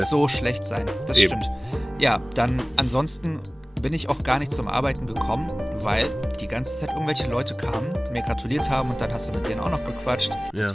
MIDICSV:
0, 0, Header, 1, 6, 480
1, 0, Start_track
1, 0, Key_signature, -2, "minor"
1, 0, Tempo, 428571
1, 21, Time_signature, 4, 2, 24, 8
1, 11767, End_track
2, 0, Start_track
2, 0, Title_t, "Grand piano"
2, 0, Program_c, 0, 0
2, 25, Note_on_c, 0, 79, 105
2, 362, Note_off_c, 0, 79, 0
2, 379, Note_on_c, 0, 72, 81
2, 490, Note_off_c, 0, 72, 0
2, 504, Note_on_c, 0, 74, 85
2, 841, Note_off_c, 0, 74, 0
2, 861, Note_on_c, 0, 70, 86
2, 971, Note_off_c, 0, 70, 0
2, 977, Note_on_c, 0, 72, 86
2, 1198, Note_off_c, 0, 72, 0
2, 1228, Note_on_c, 0, 74, 84
2, 1444, Note_off_c, 0, 74, 0
2, 1462, Note_on_c, 0, 79, 80
2, 1681, Note_off_c, 0, 79, 0
2, 5781, Note_on_c, 0, 79, 104
2, 6120, Note_off_c, 0, 79, 0
2, 6138, Note_on_c, 0, 72, 70
2, 6249, Note_off_c, 0, 72, 0
2, 6264, Note_on_c, 0, 74, 83
2, 6601, Note_off_c, 0, 74, 0
2, 6623, Note_on_c, 0, 70, 80
2, 6732, Note_off_c, 0, 70, 0
2, 6746, Note_on_c, 0, 72, 90
2, 6963, Note_off_c, 0, 72, 0
2, 6979, Note_on_c, 0, 74, 78
2, 7432, Note_off_c, 0, 74, 0
2, 7456, Note_on_c, 0, 72, 71
2, 7678, Note_off_c, 0, 72, 0
2, 7706, Note_on_c, 0, 79, 108
2, 8043, Note_off_c, 0, 79, 0
2, 8061, Note_on_c, 0, 72, 83
2, 8171, Note_off_c, 0, 72, 0
2, 8184, Note_on_c, 0, 74, 84
2, 8521, Note_off_c, 0, 74, 0
2, 8541, Note_on_c, 0, 70, 84
2, 8651, Note_off_c, 0, 70, 0
2, 8657, Note_on_c, 0, 72, 87
2, 8878, Note_off_c, 0, 72, 0
2, 8907, Note_on_c, 0, 74, 84
2, 9124, Note_off_c, 0, 74, 0
2, 9145, Note_on_c, 0, 79, 80
2, 9363, Note_off_c, 0, 79, 0
2, 9621, Note_on_c, 0, 79, 115
2, 9960, Note_off_c, 0, 79, 0
2, 9985, Note_on_c, 0, 72, 70
2, 10093, Note_off_c, 0, 72, 0
2, 10101, Note_on_c, 0, 74, 88
2, 10440, Note_off_c, 0, 74, 0
2, 10463, Note_on_c, 0, 70, 82
2, 10572, Note_off_c, 0, 70, 0
2, 10577, Note_on_c, 0, 72, 83
2, 10798, Note_off_c, 0, 72, 0
2, 10819, Note_on_c, 0, 74, 89
2, 11271, Note_off_c, 0, 74, 0
2, 11303, Note_on_c, 0, 72, 74
2, 11522, Note_off_c, 0, 72, 0
2, 11544, Note_on_c, 0, 79, 100
2, 11767, Note_off_c, 0, 79, 0
2, 11767, End_track
3, 0, Start_track
3, 0, Title_t, "Felt piano"
3, 0, Program_c, 1, 0
3, 0, Control_c, 1, 64, 127
3, 0, Note_on_c, 1, 51, 66
3, 0, Note_on_c, 1, 55, 62
3, 0, Note_on_c, 1, 60, 59
3, 0, Note_on_c, 1, 67, 74
3, 1888, Note_off_c, 1, 51, 0
3, 1893, Note_off_c, 1, 55, 0
3, 1898, Note_off_c, 1, 60, 0
3, 1902, Note_off_c, 1, 67, 0
3, 1927, Note_on_c, 1, 50, 63
3, 1936, Note_on_c, 1, 55, 56
3, 1945, Note_on_c, 1, 58, 65
3, 1954, Note_on_c, 1, 67, 75
3, 1956, Control_c, 1, 64, 0
3, 2144, Control_c, 1, 64, 127
3, 5010, Note_off_c, 1, 50, 0
3, 5014, Note_off_c, 1, 55, 0
3, 5019, Note_off_c, 1, 58, 0
3, 5023, Note_off_c, 1, 67, 0
3, 5056, Note_on_c, 1, 50, 53
3, 5060, Note_on_c, 1, 55, 46
3, 5065, Note_on_c, 1, 58, 48
3, 5069, Note_on_c, 1, 70, 57
3, 5757, Note_off_c, 1, 55, 0
3, 5764, Note_on_c, 1, 51, 66
3, 5773, Note_on_c, 1, 55, 62
3, 5779, Note_off_c, 1, 50, 0
3, 5782, Note_on_c, 1, 60, 60
3, 5783, Note_off_c, 1, 58, 0
3, 5785, Note_off_c, 1, 70, 0
3, 5791, Note_on_c, 1, 67, 73
3, 5797, Control_c, 1, 64, 0
3, 6017, Control_c, 1, 64, 127
3, 9568, Note_off_c, 1, 51, 0
3, 9573, Note_off_c, 1, 55, 0
3, 9577, Note_off_c, 1, 60, 0
3, 9582, Note_off_c, 1, 67, 0
3, 9607, Note_on_c, 1, 50, 65
3, 9616, Note_on_c, 1, 55, 59
3, 9625, Note_on_c, 1, 58, 67
3, 9634, Note_on_c, 1, 67, 74
3, 9637, Control_c, 1, 64, 0
3, 9838, Control_c, 1, 64, 127
3, 11767, Note_off_c, 1, 50, 0
3, 11767, Note_off_c, 1, 55, 0
3, 11767, Note_off_c, 1, 58, 0
3, 11767, Note_off_c, 1, 67, 0
3, 11767, End_track
4, 0, Start_track
4, 0, Title_t, "String section"
4, 0, Program_c, 2, 48
4, 9622, Note_on_c, 2, 50, 81
4, 9622, Note_on_c, 2, 55, 72
4, 9622, Note_on_c, 2, 58, 74
4, 9622, Note_on_c, 2, 67, 87
4, 11767, Note_off_c, 2, 50, 0
4, 11767, Note_off_c, 2, 55, 0
4, 11767, Note_off_c, 2, 58, 0
4, 11767, Note_off_c, 2, 67, 0
4, 11767, End_track
5, 0, Start_track
5, 0, Title_t, "808-style bass"
5, 0, Program_c, 3, 38
5, 0, Note_on_c, 3, 36, 108
5, 141, Note_on_c, 3, 48, 101
5, 158, Note_off_c, 3, 36, 0
5, 369, Note_off_c, 3, 48, 0
5, 381, Note_on_c, 3, 43, 103
5, 842, Note_off_c, 3, 43, 0
5, 861, Note_on_c, 3, 43, 108
5, 1101, Note_on_c, 3, 51, 97
5, 1118, Note_off_c, 3, 43, 0
5, 1216, Note_off_c, 3, 51, 0
5, 1221, Note_on_c, 3, 36, 107
5, 1567, Note_off_c, 3, 36, 0
5, 1582, Note_on_c, 3, 36, 108
5, 1821, Note_on_c, 3, 48, 98
5, 1838, Note_off_c, 3, 36, 0
5, 1935, Note_off_c, 3, 48, 0
5, 1942, Note_on_c, 3, 31, 104
5, 2182, Note_on_c, 3, 29, 98
5, 2199, Note_off_c, 3, 31, 0
5, 2302, Note_on_c, 3, 31, 96
5, 2319, Note_off_c, 3, 29, 0
5, 2416, Note_off_c, 3, 31, 0
5, 2422, Note_on_c, 3, 31, 108
5, 2662, Note_on_c, 3, 38, 100
5, 2679, Note_off_c, 3, 31, 0
5, 2776, Note_off_c, 3, 38, 0
5, 2781, Note_on_c, 3, 31, 109
5, 3022, Note_on_c, 3, 38, 97
5, 3039, Note_off_c, 3, 31, 0
5, 3136, Note_off_c, 3, 38, 0
5, 3141, Note_on_c, 3, 31, 108
5, 3622, Note_on_c, 3, 43, 99
5, 3639, Note_off_c, 3, 31, 0
5, 3922, Note_on_c, 3, 31, 94
5, 3939, Note_off_c, 3, 43, 0
5, 4207, Note_off_c, 3, 31, 0
5, 4222, Note_on_c, 3, 31, 108
5, 4462, Note_on_c, 3, 43, 100
5, 4479, Note_off_c, 3, 31, 0
5, 4582, Note_on_c, 3, 31, 100
5, 4599, Note_off_c, 3, 43, 0
5, 4696, Note_off_c, 3, 31, 0
5, 4701, Note_on_c, 3, 31, 108
5, 4942, Note_on_c, 3, 50, 95
5, 4959, Note_off_c, 3, 31, 0
5, 5056, Note_off_c, 3, 50, 0
5, 5061, Note_on_c, 3, 29, 107
5, 5407, Note_off_c, 3, 29, 0
5, 5422, Note_on_c, 3, 31, 110
5, 5662, Note_on_c, 3, 46, 97
5, 5679, Note_off_c, 3, 31, 0
5, 5776, Note_off_c, 3, 46, 0
5, 5782, Note_on_c, 3, 36, 106
5, 6142, Note_on_c, 3, 43, 98
5, 6159, Note_off_c, 3, 36, 0
5, 6256, Note_off_c, 3, 43, 0
5, 6262, Note_on_c, 3, 36, 105
5, 6502, Note_on_c, 3, 48, 99
5, 6519, Note_off_c, 3, 36, 0
5, 6616, Note_off_c, 3, 48, 0
5, 6621, Note_on_c, 3, 36, 108
5, 6861, Note_on_c, 3, 48, 98
5, 6878, Note_off_c, 3, 36, 0
5, 6976, Note_off_c, 3, 48, 0
5, 6981, Note_on_c, 3, 36, 107
5, 7822, Note_on_c, 3, 48, 99
5, 7839, Note_off_c, 3, 36, 0
5, 8050, Note_off_c, 3, 48, 0
5, 8061, Note_on_c, 3, 43, 101
5, 8522, Note_off_c, 3, 43, 0
5, 8541, Note_on_c, 3, 43, 107
5, 8782, Note_on_c, 3, 51, 97
5, 8798, Note_off_c, 3, 43, 0
5, 8896, Note_off_c, 3, 51, 0
5, 8901, Note_on_c, 3, 36, 108
5, 9247, Note_off_c, 3, 36, 0
5, 9262, Note_on_c, 3, 36, 110
5, 9502, Note_on_c, 3, 48, 96
5, 9519, Note_off_c, 3, 36, 0
5, 9616, Note_off_c, 3, 48, 0
5, 9622, Note_on_c, 3, 31, 103
5, 9862, Note_on_c, 3, 29, 101
5, 9879, Note_off_c, 3, 31, 0
5, 9982, Note_on_c, 3, 31, 100
5, 9999, Note_off_c, 3, 29, 0
5, 10096, Note_off_c, 3, 31, 0
5, 10102, Note_on_c, 3, 31, 106
5, 10342, Note_on_c, 3, 38, 102
5, 10359, Note_off_c, 3, 31, 0
5, 10456, Note_off_c, 3, 38, 0
5, 10461, Note_on_c, 3, 31, 105
5, 10702, Note_on_c, 3, 38, 100
5, 10719, Note_off_c, 3, 31, 0
5, 10816, Note_off_c, 3, 38, 0
5, 10821, Note_on_c, 3, 31, 108
5, 11302, Note_on_c, 3, 43, 101
5, 11319, Note_off_c, 3, 31, 0
5, 11602, Note_on_c, 3, 31, 99
5, 11619, Note_off_c, 3, 43, 0
5, 11767, Note_off_c, 3, 31, 0
5, 11767, End_track
6, 0, Start_track
6, 0, Title_t, "Drums"
6, 21, Note_on_c, 9, 42, 76
6, 133, Note_off_c, 9, 42, 0
6, 381, Note_on_c, 9, 36, 90
6, 385, Note_on_c, 9, 42, 70
6, 493, Note_off_c, 9, 36, 0
6, 497, Note_off_c, 9, 42, 0
6, 739, Note_on_c, 9, 42, 78
6, 851, Note_off_c, 9, 42, 0
6, 861, Note_on_c, 9, 36, 98
6, 861, Note_on_c, 9, 42, 46
6, 973, Note_off_c, 9, 36, 0
6, 973, Note_off_c, 9, 42, 0
6, 981, Note_on_c, 9, 42, 73
6, 982, Note_on_c, 9, 38, 120
6, 986, Note_on_c, 9, 39, 90
6, 1093, Note_off_c, 9, 42, 0
6, 1094, Note_off_c, 9, 38, 0
6, 1098, Note_off_c, 9, 39, 0
6, 1221, Note_on_c, 9, 36, 96
6, 1333, Note_off_c, 9, 36, 0
6, 1341, Note_on_c, 9, 42, 86
6, 1453, Note_off_c, 9, 42, 0
6, 1463, Note_on_c, 9, 42, 64
6, 1575, Note_off_c, 9, 42, 0
6, 1582, Note_on_c, 9, 36, 93
6, 1694, Note_off_c, 9, 36, 0
6, 1704, Note_on_c, 9, 46, 57
6, 1816, Note_off_c, 9, 46, 0
6, 1941, Note_on_c, 9, 42, 74
6, 1942, Note_on_c, 9, 36, 109
6, 2053, Note_off_c, 9, 42, 0
6, 2054, Note_off_c, 9, 36, 0
6, 2305, Note_on_c, 9, 42, 70
6, 2417, Note_off_c, 9, 42, 0
6, 2660, Note_on_c, 9, 42, 80
6, 2772, Note_off_c, 9, 42, 0
6, 2781, Note_on_c, 9, 36, 101
6, 2783, Note_on_c, 9, 42, 71
6, 2893, Note_off_c, 9, 36, 0
6, 2895, Note_off_c, 9, 42, 0
6, 2902, Note_on_c, 9, 38, 117
6, 2906, Note_on_c, 9, 42, 79
6, 2907, Note_on_c, 9, 39, 93
6, 3014, Note_off_c, 9, 38, 0
6, 3018, Note_off_c, 9, 42, 0
6, 3019, Note_off_c, 9, 39, 0
6, 3141, Note_on_c, 9, 36, 95
6, 3253, Note_off_c, 9, 36, 0
6, 3261, Note_on_c, 9, 42, 86
6, 3373, Note_off_c, 9, 42, 0
6, 3625, Note_on_c, 9, 42, 81
6, 3737, Note_off_c, 9, 42, 0
6, 3862, Note_on_c, 9, 42, 74
6, 3974, Note_off_c, 9, 42, 0
6, 4222, Note_on_c, 9, 36, 88
6, 4226, Note_on_c, 9, 42, 69
6, 4334, Note_off_c, 9, 36, 0
6, 4338, Note_off_c, 9, 42, 0
6, 4580, Note_on_c, 9, 42, 76
6, 4583, Note_on_c, 9, 38, 68
6, 4692, Note_off_c, 9, 42, 0
6, 4695, Note_off_c, 9, 38, 0
6, 4701, Note_on_c, 9, 36, 97
6, 4704, Note_on_c, 9, 42, 72
6, 4813, Note_off_c, 9, 36, 0
6, 4816, Note_off_c, 9, 42, 0
6, 4823, Note_on_c, 9, 38, 118
6, 4826, Note_on_c, 9, 42, 81
6, 4828, Note_on_c, 9, 39, 94
6, 4935, Note_off_c, 9, 38, 0
6, 4938, Note_off_c, 9, 42, 0
6, 4940, Note_off_c, 9, 39, 0
6, 5061, Note_on_c, 9, 36, 95
6, 5173, Note_off_c, 9, 36, 0
6, 5181, Note_on_c, 9, 42, 85
6, 5293, Note_off_c, 9, 42, 0
6, 5304, Note_on_c, 9, 42, 65
6, 5416, Note_off_c, 9, 42, 0
6, 5422, Note_on_c, 9, 36, 96
6, 5534, Note_off_c, 9, 36, 0
6, 5545, Note_on_c, 9, 42, 83
6, 5657, Note_off_c, 9, 42, 0
6, 5781, Note_on_c, 9, 42, 74
6, 5782, Note_on_c, 9, 36, 108
6, 5893, Note_off_c, 9, 42, 0
6, 5894, Note_off_c, 9, 36, 0
6, 6146, Note_on_c, 9, 42, 69
6, 6258, Note_off_c, 9, 42, 0
6, 6499, Note_on_c, 9, 42, 80
6, 6611, Note_off_c, 9, 42, 0
6, 6621, Note_on_c, 9, 36, 97
6, 6623, Note_on_c, 9, 42, 73
6, 6733, Note_off_c, 9, 36, 0
6, 6735, Note_off_c, 9, 42, 0
6, 6742, Note_on_c, 9, 38, 115
6, 6746, Note_on_c, 9, 42, 80
6, 6747, Note_on_c, 9, 39, 93
6, 6854, Note_off_c, 9, 38, 0
6, 6858, Note_off_c, 9, 42, 0
6, 6859, Note_off_c, 9, 39, 0
6, 6981, Note_on_c, 9, 36, 97
6, 7093, Note_off_c, 9, 36, 0
6, 7101, Note_on_c, 9, 42, 86
6, 7213, Note_off_c, 9, 42, 0
6, 7465, Note_on_c, 9, 42, 78
6, 7577, Note_off_c, 9, 42, 0
6, 7701, Note_on_c, 9, 42, 77
6, 7813, Note_off_c, 9, 42, 0
6, 8062, Note_on_c, 9, 36, 89
6, 8066, Note_on_c, 9, 42, 70
6, 8174, Note_off_c, 9, 36, 0
6, 8178, Note_off_c, 9, 42, 0
6, 8419, Note_on_c, 9, 42, 75
6, 8531, Note_off_c, 9, 42, 0
6, 8541, Note_on_c, 9, 36, 98
6, 8542, Note_on_c, 9, 42, 44
6, 8653, Note_off_c, 9, 36, 0
6, 8654, Note_off_c, 9, 42, 0
6, 8662, Note_on_c, 9, 38, 117
6, 8662, Note_on_c, 9, 42, 73
6, 8667, Note_on_c, 9, 39, 95
6, 8774, Note_off_c, 9, 38, 0
6, 8774, Note_off_c, 9, 42, 0
6, 8779, Note_off_c, 9, 39, 0
6, 8901, Note_on_c, 9, 36, 99
6, 9013, Note_off_c, 9, 36, 0
6, 9021, Note_on_c, 9, 42, 84
6, 9133, Note_off_c, 9, 42, 0
6, 9144, Note_on_c, 9, 42, 63
6, 9256, Note_off_c, 9, 42, 0
6, 9262, Note_on_c, 9, 36, 97
6, 9374, Note_off_c, 9, 36, 0
6, 9385, Note_on_c, 9, 46, 58
6, 9497, Note_off_c, 9, 46, 0
6, 9621, Note_on_c, 9, 42, 77
6, 9622, Note_on_c, 9, 36, 112
6, 9622, Note_on_c, 9, 49, 103
6, 9733, Note_off_c, 9, 42, 0
6, 9734, Note_off_c, 9, 36, 0
6, 9734, Note_off_c, 9, 49, 0
6, 9985, Note_on_c, 9, 42, 70
6, 10097, Note_off_c, 9, 42, 0
6, 10339, Note_on_c, 9, 42, 81
6, 10451, Note_off_c, 9, 42, 0
6, 10461, Note_on_c, 9, 36, 99
6, 10463, Note_on_c, 9, 42, 74
6, 10573, Note_off_c, 9, 36, 0
6, 10575, Note_off_c, 9, 42, 0
6, 10582, Note_on_c, 9, 38, 120
6, 10585, Note_on_c, 9, 42, 82
6, 10586, Note_on_c, 9, 39, 96
6, 10694, Note_off_c, 9, 38, 0
6, 10697, Note_off_c, 9, 42, 0
6, 10698, Note_off_c, 9, 39, 0
6, 10821, Note_on_c, 9, 36, 100
6, 10933, Note_off_c, 9, 36, 0
6, 10941, Note_on_c, 9, 42, 89
6, 11053, Note_off_c, 9, 42, 0
6, 11062, Note_on_c, 9, 37, 93
6, 11174, Note_off_c, 9, 37, 0
6, 11305, Note_on_c, 9, 42, 84
6, 11417, Note_off_c, 9, 42, 0
6, 11541, Note_on_c, 9, 42, 77
6, 11653, Note_off_c, 9, 42, 0
6, 11767, End_track
0, 0, End_of_file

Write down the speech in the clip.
nicht so schlecht sein. Das Eben. stimmt. Ja, dann ansonsten bin ich auch gar nicht zum Arbeiten gekommen, weil die ganze Zeit irgendwelche Leute kamen, mir gratuliert haben und dann hast du mit denen auch noch gequatscht. Das Ja.